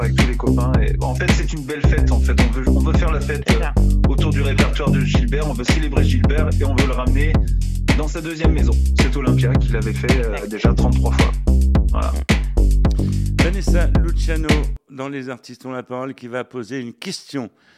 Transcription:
Already playing: analog synth bass C2
0.05 closed hi-hat
0.19 kick, snare, clap
0.33 closed hi-hat
0.47 analog synth bass C2, open hi-hat
0.60 closed hi-hat
0.74 kick
0.88 closed hi-hat
1.01 open hi-hat
1.15 closed hi-hat
1.29 kick, snare, clap
1.43 closed hi-hat
1.57 open hi-hat
1.70 closed hi-hat
1.84 analog synth bass C2, kick
1.98 analog synth bass C2, closed hi-hat
2.12 open hi-hat
2.25 closed hi-hat
2.39 kick, snare, clap
2.53 closed hi-hat
2.67 analog synth bass C2, open hi-hat
2.80 closed hi-hat
2.94 kick
3.08 closed hi-hat
3.21 open hi-hat
3.35 closed hi-hat
3.49 kick, snare, clap
3.63 closed hi-hat
3.77 analog synth bass G1, open hi-hat
3.90 closed hi-hat
4.04 kick
4.18 analog synth bass G1, closed hi-hat
4.32 open hi-hat
4.45 closed hi-hat
4.59 kick, snare, clap
4.73 closed hi-hat
4.87 analog synth bass G1, open hi-hat
5.01 closed hi-hat
5.15 kick
5.28 closed hi-hat
5.42 open hi-hat
5.55 closed hi-hat
5.69 kick, snare, clap
5.83 closed hi-hat
5.96 analog synth bass F1, open hi-hat
6.10 closed hi-hat
6.24 kick
6.38 analog synth bass F1, closed hi-hat
6.52 open hi-hat
6.65 closed hi-hat
6.79 kick, snare, clap
6.93 closed hi-hat
7.07 analog synth bass F1, open hi-hat
7.21 closed hi-hat
7.34 kick
7.48 closed hi-hat
7.61 open hi-hat
7.75 closed hi-hat
7.89 kick, snare, clap
8.03 closed hi-hat
8.17 open hi-hat
8.30 closed hi-hat
8.44 analog synth bass C2, kick
8.58 analog synth bass C2, closed hi-hat
8.72 open hi-hat
8.86 closed hi-hat
8.99 kick, snare, clap
9.13 closed hi-hat
9.27 analog synth bass C2, open hi-hat
9.41 closed hi-hat
9.55 kick
9.68 closed hi-hat
9.82 open hi-hat
9.96 closed hi-hat
10.09 kick, snare, clap
10.23 closed hi-hat
10.37 open hi-hat
10.51 closed hi-hat
10.65 analog synth bass C2, kick
10.78 analog synth bass C2, closed hi-hat
10.92 open hi-hat
11.06 closed hi-hat
11.19 kick, snare, clap
11.34 closed hi-hat
11.47 analog synth bass C2, open hi-hat
11.61 closed hi-hat
11.75 kick
11.89 closed hi-hat
12.02 open hi-hat
12.16 closed hi-hat
12.30 kick, snare, clap
12.44 closed hi-hat
12.57 analog synth bass G1, open hi-hat
12.71 closed hi-hat
12.85 kick
12.98 analog synth bass G1, closed hi-hat
13.12 open hi-hat
13.26 closed hi-hat
13.39 kick, snare, clap
13.53 closed hi-hat
13.67 analog synth bass G1, open hi-hat
13.81 closed hi-hat
13.95 kick
14.08 closed hi-hat
14.22 open hi-hat
14.36 closed hi-hat
14.50 kick, snare, clap
14.64 closed hi-hat

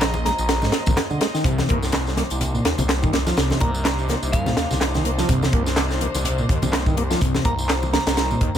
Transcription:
Already playing: detuned saw bass A#1, string section A#3 F4 G#4 C5 D#5
0.01 snare, clap, closed hi-hat, tambourine
0.14 tambourine, muted conga
0.25 tonewheel organ G#3, synth bell A#5, snare, closed hi-hat, high conga
0.38 detuned saw bass A#1, tambourine
0.49 snare, closed hi-hat, tambourine
0.62 tonewheel organ G#2, snare, tambourine, muted conga
0.72 snare, closed hi-hat
0.86 detuned saw bass A#1, tonewheel organ A#2, kick, tambourine, high conga
0.97 snare, clap, closed hi-hat, tambourine, muted conga
1.10 tonewheel organ D3, tambourine, low conga
1.21 tonewheel organ G#3, snare, closed hi-hat
1.34 tonewheel organ D#3, snare, tambourine
1.44 detuned saw bass C2, tonewheel organ C3, string section C3 A#3 D4 D#4 C5, kick, closed hi-hat, tambourine
1.58 snare, tambourine, muted conga, high conga
1.69 detuned saw bass C2, tonewheel organ A#3, kick, closed hi-hat
1.82 snare, tambourine
1.92 snare, clap, closed hi-hat, tambourine, muted conga
2.07 snare, tambourine
2.17 tonewheel organ A#3, snare, closed hi-hat, high conga
2.30 detuned saw bass C2, closed hi-hat, tambourine
2.41 closed hi-hat, tambourine, muted conga, low conga
2.55 tonewheel organ A#2, tambourine
2.65 detuned saw bass D#2, snare, closed hi-hat
2.78 detuned saw bass C2, tonewheel organ C3, closed hi-hat, tambourine, muted conga, high conga, low conga
2.89 snare, clap, closed hi-hat, tambourine
3.02 tonewheel organ D#3, kick, tambourine
3.13 tonewheel organ A#3, snare, closed hi-hat
3.26 tonewheel organ F3, snare, tambourine, muted conga
3.37 detuned saw bass C2, tonewheel organ C3, snare, closed hi-hat, tambourine
3.50 snare, tambourine, high conga
3.60 detuned saw bass C2, tonewheel organ A#3, synth bell A#5, kick, closed hi-hat, muted conga, low conga
3.75 tambourine
3.85 snare, clap, closed hi-hat, tambourine
3.99 tambourine
4.08 tonewheel organ A#3, snare, closed hi-hat, muted conga, high conga
4.23 detuned saw bass C2, tambourine
4.32 synth bell F5, kick, closed hi-hat, tambourine
4.46 tonewheel organ A#2, snare, tambourine, muted conga
4.57 detuned saw bass D#2, snare, closed hi-hat
4.71 detuned saw bass C2, tonewheel organ C3, snare, tambourine, high conga
4.81 snare, clap, closed hi-hat, tambourine
4.94 tonewheel organ D#3, snare, tambourine, muted conga, low conga
5.05 tonewheel organ A#3, closed hi-hat
5.18 tonewheel organ F3, snare, tambourine
5.29 detuned saw bass C2, tonewheel organ C3, kick, closed hi-hat, tambourine, muted conga
5.42 snare, tambourine, high conga
5.53 detuned saw bass C2, tonewheel organ A#3, kick, closed hi-hat
5.66 snare, tambourine
5.76 snare, clap, closed hi-hat, tambourine, muted conga
5.91 snare, tambourine
6.01 tonewheel organ A#3, closed hi-hat, high conga
6.14 detuned saw bass C2, closed hi-hat, tambourine, muted conga
6.24 closed hi-hat, tambourine, low conga
6.38 tonewheel organ A#2, tambourine
6.49 detuned saw bass D#2, kick, closed hi-hat
6.62 detuned saw bass C2, tonewheel organ C3, closed hi-hat, tambourine, muted conga, high conga, low conga
6.73 snare, clap, closed hi-hat, tambourine
6.86 tonewheel organ D#3, kick, tambourine
6.97 tonewheel organ A#3, closed hi-hat, muted conga
7.10 tonewheel organ F3, snare, tambourine
7.21 detuned saw bass C2, tonewheel organ C3, kick, closed hi-hat, tambourine
7.34 snare, tambourine, high conga
7.45 detuned saw bass C2, tonewheel organ A#3, synth bell A#5, kick, closed hi-hat, muted conga, low conga
7.58 tambourine
7.69 snare, clap, closed hi-hat, tambourine
7.83 tambourine, muted conga
7.93 tonewheel organ A#3, synth bell A#5, snare, closed hi-hat, high conga
8.06 detuned saw bass C2, snare, closed hi-hat, tambourine
8.17 snare, closed hi-hat, tambourine
8.30 tonewheel organ A#2, tambourine, muted conga
8.41 detuned saw bass D#2, kick, closed hi-hat
8.55 detuned saw bass C2

